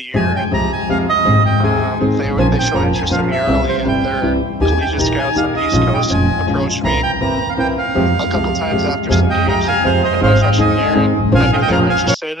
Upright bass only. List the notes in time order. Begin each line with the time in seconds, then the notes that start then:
0.15 F2
0.52 C2
0.89 F2
1.26 G#1
1.63 D#2
2.01 G#1
2.24 G1 G#1
2.32 A1
2.36 A#1
2.73 F1
3.11 A#1
3.47 C2
3.85 G1
4.23 C2
4.60 D#2
4.98 A#1
5.35 D#2
5.72 A#1
6.10 F1
6.47 A#1
6.84 C2
7.21 G1
7.59 C2
7.96 F2
8.34 C2
8.72 F2
9.10 F2
9.47 C2
9.85 F2
10.22 G#1
10.58 D#2
10.96 G#1
11.19 G1
11.23 G#1 A1
11.32 A#1
11.69 F1
12.05 A#1